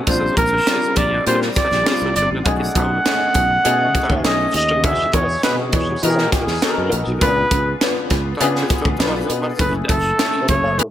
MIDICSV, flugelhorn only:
0, 0, Header, 1, 2, 480
1, 0, Start_track
1, 0, Tempo, 595238
1, 60, Time_signature, 4, 2, 24, 8
1, 8733, End_track
2, 0, Start_track
2, 0, Title_t, "Flugelhorn"
2, 0, Program_c, 0, 56
2, 64, Note_on_c, 0, 72, 82
2, 285, Note_off_c, 0, 72, 0
2, 304, Note_on_c, 0, 70, 91
2, 785, Note_on_c, 0, 74, 80
2, 797, Note_off_c, 0, 70, 0
2, 1019, Note_off_c, 0, 74, 0
2, 1024, Note_on_c, 0, 72, 87
2, 1131, Note_off_c, 0, 72, 0
2, 1263, Note_on_c, 0, 74, 90
2, 1709, Note_off_c, 0, 74, 0
2, 1744, Note_on_c, 0, 74, 97
2, 1851, Note_off_c, 0, 74, 0
2, 1978, Note_on_c, 0, 78, 100
2, 3386, Note_off_c, 0, 78, 0
2, 3429, Note_on_c, 0, 75, 79
2, 3648, Note_off_c, 0, 75, 0
2, 3673, Note_on_c, 0, 75, 87
2, 3907, Note_on_c, 0, 76, 90
2, 3920, Note_off_c, 0, 75, 0
2, 4143, Note_on_c, 0, 73, 82
2, 4155, Note_off_c, 0, 76, 0
2, 4381, Note_off_c, 0, 73, 0
2, 4384, Note_on_c, 0, 71, 75
2, 4491, Note_off_c, 0, 71, 0
2, 4624, Note_on_c, 0, 73, 73
2, 4866, Note_on_c, 0, 70, 84
2, 4878, Note_off_c, 0, 73, 0
2, 5100, Note_off_c, 0, 70, 0
2, 5105, Note_on_c, 0, 68, 65
2, 5571, Note_off_c, 0, 68, 0
2, 5820, Note_on_c, 0, 71, 102
2, 6266, Note_off_c, 0, 71, 0
2, 7741, Note_on_c, 0, 71, 80
2, 7848, Note_off_c, 0, 71, 0
2, 7980, Note_on_c, 0, 69, 85
2, 8425, Note_off_c, 0, 69, 0
2, 8461, Note_on_c, 0, 73, 83
2, 8698, Note_on_c, 0, 71, 91
2, 8711, Note_off_c, 0, 73, 0
2, 8733, Note_off_c, 0, 71, 0
2, 8733, End_track
0, 0, End_of_file